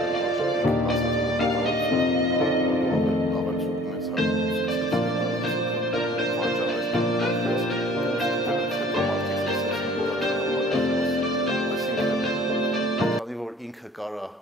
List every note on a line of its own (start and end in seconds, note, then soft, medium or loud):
0.00 0.61 F2 medium
0.00 0.61 C3 medium
0.00 0.39 F4 loud
0.00 0.40 A4 medium
0.00 0.41 C5 loud
0.00 0.14 D5 loud
0.00 0.28 D#5 medium
0.15 0.61 D5 medium
0.39 0.64 F4 medium
0.39 0.65 A4 medium
0.39 0.65 C5 medium
0.64 1.86 D#2 medium
0.64 1.86 A#2 medium
0.64 1.24 A#3 medium
0.64 1.25 D4 medium
0.64 1.25 D#4 medium
0.64 1.25 G4 medium
0.64 1.25 D5 medium
0.90 1.40 D5 loud
1.40 1.78 A#3 medium
1.40 1.78 D4 medium
1.40 1.79 D#4 medium
1.40 1.79 G4 medium
1.40 1.79 D5 medium
1.40 1.66 F5 loud
1.66 2.62 D#5 loud
1.90 2.88 F2 medium
1.90 2.87 C3 medium
1.90 2.29 C4 medium
1.90 2.29 D#4 medium
1.90 2.29 F4 medium
1.90 2.29 A4 medium
1.90 2.30 D#5 medium
2.39 2.79 C4 medium
2.39 2.79 D#4 medium
2.39 2.79 F4 medium
2.39 2.79 A4 medium
2.39 2.79 D5 medium
2.91 3.63 F2 medium
2.91 3.63 D#3 soft
2.91 3.64 A3 medium
4.17 4.40 F2 soft
4.17 4.40 D#3 soft
4.17 4.40 A3 soft
4.17 4.65 C5 medium
4.68 4.91 D5 medium
4.92 6.90 A#2 medium
4.92 6.90 F3 medium
4.92 5.31 A#3 medium
4.92 5.31 D4 medium
4.92 5.31 F4 medium
4.92 5.45 D5 medium
4.92 5.31 D5 medium
5.42 5.81 A#3 medium
5.42 5.82 D4 soft
5.42 5.82 F4 medium
5.42 5.93 C5 medium
5.42 5.82 D5 medium
5.93 6.12 A#3 medium
5.93 6.12 D4 medium
5.93 6.13 F4 medium
5.93 6.19 A#4 medium
5.93 6.13 D5 medium
6.18 6.38 A#3 medium
6.18 6.38 D4 soft
6.18 6.38 F4 soft
6.18 6.42 C5 medium
6.18 6.39 D5 medium
6.43 6.82 A#3 medium
6.43 6.82 D4 medium
6.43 6.83 F4 medium
6.43 6.70 C5 medium
6.43 6.83 D5 medium
6.69 6.93 D5 medium
6.93 8.92 A#2 medium
6.93 8.92 F3 medium
6.93 7.32 A#3 medium
6.93 7.33 D4 medium
6.93 7.33 F4 medium
6.93 7.20 D5 medium
6.93 7.33 D5 medium
7.19 7.70 C5 medium
7.44 7.83 A#3 medium
7.44 7.83 D4 medium
7.44 7.83 F4 medium
7.44 7.84 G4 medium
7.71 8.20 A#4 medium
7.95 8.14 A#3 medium
7.95 8.15 D4 medium
7.95 8.15 F4 medium
7.95 8.15 C5 medium
8.20 8.39 A#3 medium
8.20 8.40 D4 medium
8.20 8.40 F4 medium
8.20 8.72 C5 medium
8.20 8.40 F5 medium
8.45 8.84 A#3 medium
8.45 8.84 D4 medium
8.45 8.85 F4 medium
8.45 8.85 F5 medium
8.71 8.95 D5 medium
8.96 10.69 G2 medium
8.96 10.69 D3 medium
8.96 9.34 A#3 medium
8.96 9.35 D4 medium
8.96 9.35 G4 medium
8.96 9.48 D5 medium
8.96 9.35 D5 loud
9.46 9.85 A#3 medium
9.46 9.85 D4 medium
9.46 9.85 G4 medium
9.46 9.86 A#4 medium
9.46 9.71 C5 medium
9.72 10.22 A#4 medium
9.97 10.16 A#3 medium
9.97 10.16 D4 medium
9.97 10.17 G4 medium
9.97 10.17 A4 medium
10.21 10.41 A#3 medium
10.21 10.41 D4 medium
10.21 10.42 G4 medium
10.21 10.74 C5 medium
10.21 10.42 D5 medium
10.47 10.72 A#3 medium
10.47 10.73 D4 medium
10.47 10.73 G4 medium
10.47 10.73 D5 medium
10.72 12.71 F2 soft
10.72 12.71 C3 medium
10.72 11.33 A3 medium
10.72 11.34 C4 medium
10.72 11.34 F4 medium
10.72 11.34 C5 medium
10.72 11.22 D5 medium
11.23 11.46 D5 medium
11.47 11.86 A3 medium
11.47 11.87 C4 medium
11.47 11.87 F4 soft
11.47 11.87 G4 medium
11.47 12.00 C5 medium
11.97 12.17 A3 medium
11.97 12.18 C4 medium
11.97 12.18 F4 medium
11.97 12.24 D5 medium
11.97 12.18 D5 medium
12.24 12.43 A3 medium
12.24 12.43 C4 medium
12.24 12.44 F4 soft
12.24 12.76 C5 medium
12.24 12.44 C5 medium
12.49 12.87 A3 medium
12.49 12.88 C4 soft
12.49 12.88 F4 medium
12.49 12.88 D5 medium
12.74 12.98 D5 medium
13.00 13.19 A#2 medium
13.00 13.19 F3 medium
13.00 13.19 G#3 medium
13.00 13.19 D4 medium
13.00 13.19 F4 medium
13.00 13.19 A#4 medium
13.00 13.19 D5 medium